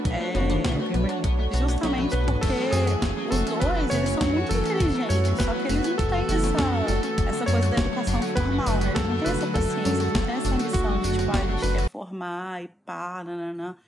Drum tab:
CC |----------------|x---------------|----------------|----------------|
HH |x-xxx-xxx-xxx-xx|x-oxx-oxx-oxx-ox|x-oxx-oxx-oxx-ox|x-oxx-oxx-oxx-ox|
TB |----------------|x-xxx-xxx-xxx-xx|x-xxx-xxx-xxx-xx|x-xxx-xxx-xxx-xx|
SD |--o-o------oo---|--o-o-------o---|----o------oo---|--o-o-------o---|
T1 |-------------o--|----------------|----------------|----------------|
T2 |---------------o|----------------|----------------|----------------|
BD |o---o---o-------|o---o---o---o---|o---o---o---o---|o---o---o---o---|

CC |----------------|
HH |x-oxx-oxx-oxx-ox|
TB |x-xxx-xxx-xxx-xx|
SD |----o------oo---|
T1 |----------------|
T2 |----------------|
BD |o---o---o---o---|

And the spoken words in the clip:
É, Gente, eu nunca ia imaginar. justamente porque os dois, eles são muito inteligentes, só que eles não têm essa essa coisa da educação formal, né? Eles não têm essa paciência, eles não têm essa ambição de tipo, ah, a gente quer formar e pá, nananã.